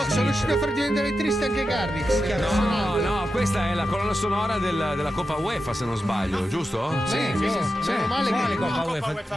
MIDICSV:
0, 0, Header, 1, 3, 480
1, 0, Start_track
1, 0, Key_signature, -3, "minor"
1, 0, Tempo, 780234
1, 72, Time_signature, 4, 2, 24, 8
1, 1032, Tempo, 826446
1, 1512, Tempo, 884956
1, 3432, Tempo, 842697
1, 5013, End_track
2, 0, Start_track
2, 0, Title_t, "Oboe"
2, 0, Program_c, 0, 68
2, 0, Note_on_c, 0, 70, 96
2, 74, Note_on_c, 0, 68, 91
2, 83, Note_off_c, 0, 70, 0
2, 305, Note_on_c, 0, 70, 92
2, 314, Note_off_c, 0, 68, 0
2, 535, Note_off_c, 0, 70, 0
2, 539, Note_on_c, 0, 72, 90
2, 777, Note_off_c, 0, 72, 0
2, 785, Note_on_c, 0, 68, 83
2, 1030, Note_on_c, 0, 70, 93
2, 1038, Note_off_c, 0, 68, 0
2, 1347, Note_off_c, 0, 70, 0
2, 1510, Note_on_c, 0, 68, 78
2, 1726, Note_off_c, 0, 68, 0
2, 1746, Note_on_c, 0, 68, 74
2, 1982, Note_on_c, 0, 67, 76
2, 1990, Note_off_c, 0, 68, 0
2, 3679, Note_off_c, 0, 67, 0
2, 3925, Note_on_c, 0, 68, 101
2, 4172, Note_on_c, 0, 67, 83
2, 4180, Note_off_c, 0, 68, 0
2, 4872, Note_on_c, 0, 71, 104
2, 4881, Note_off_c, 0, 67, 0
2, 5013, Note_off_c, 0, 71, 0
2, 5013, End_track
3, 0, Start_track
3, 0, Title_t, "Nylon-string guitar"
3, 0, Program_c, 1, 24
3, 0, Note_on_c, 1, 67, 70
3, 68, Note_on_c, 1, 75, 117
3, 71, Note_off_c, 1, 67, 0
3, 73, Note_on_c, 1, 44, 82
3, 308, Note_on_c, 1, 68, 67
3, 547, Note_on_c, 1, 56, 68
3, 688, Note_off_c, 1, 68, 0
3, 784, Note_on_c, 1, 68, 71
3, 933, Note_off_c, 1, 56, 0
3, 1005, Note_off_c, 1, 75, 0
3, 1007, Note_off_c, 1, 44, 0
3, 1031, Note_off_c, 1, 68, 0
3, 1032, Note_on_c, 1, 74, 100
3, 1033, Note_on_c, 1, 41, 81
3, 1260, Note_off_c, 1, 74, 0
3, 1269, Note_on_c, 1, 72, 97
3, 1273, Note_on_c, 1, 68, 61
3, 1511, Note_on_c, 1, 56, 66
3, 1651, Note_off_c, 1, 68, 0
3, 1744, Note_on_c, 1, 68, 63
3, 1885, Note_off_c, 1, 56, 0
3, 1960, Note_off_c, 1, 72, 0
3, 1961, Note_off_c, 1, 41, 0
3, 1980, Note_on_c, 1, 71, 82
3, 1983, Note_off_c, 1, 68, 0
3, 1983, Note_on_c, 1, 43, 75
3, 2225, Note_on_c, 1, 67, 57
3, 2464, Note_on_c, 1, 55, 61
3, 2616, Note_off_c, 1, 67, 0
3, 2713, Note_on_c, 1, 67, 64
3, 2858, Note_off_c, 1, 55, 0
3, 2935, Note_off_c, 1, 43, 0
3, 2952, Note_on_c, 1, 50, 62
3, 3100, Note_off_c, 1, 67, 0
3, 3188, Note_on_c, 1, 67, 58
3, 3335, Note_off_c, 1, 50, 0
3, 3424, Note_on_c, 1, 55, 61
3, 3576, Note_off_c, 1, 67, 0
3, 3655, Note_off_c, 1, 71, 0
3, 3676, Note_on_c, 1, 67, 55
3, 3822, Note_off_c, 1, 55, 0
3, 3919, Note_on_c, 1, 48, 83
3, 3922, Note_off_c, 1, 67, 0
3, 4155, Note_off_c, 1, 48, 0
3, 4167, Note_on_c, 1, 55, 64
3, 4167, Note_on_c, 1, 63, 65
3, 4617, Note_off_c, 1, 55, 0
3, 4617, Note_off_c, 1, 63, 0
3, 4643, Note_on_c, 1, 55, 60
3, 4646, Note_on_c, 1, 63, 66
3, 4853, Note_off_c, 1, 55, 0
3, 4854, Note_off_c, 1, 63, 0
3, 4874, Note_on_c, 1, 47, 82
3, 5013, Note_off_c, 1, 47, 0
3, 5013, End_track
0, 0, End_of_file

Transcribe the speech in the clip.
Smith. sono riuscito a far diventare triste anche Garrix. No, no, questa è la colonna sonora del- della Coppa UEFA, se non sbaglio, giusto? Sì, sì, sì. Meno male Quale che Coppa UEFA?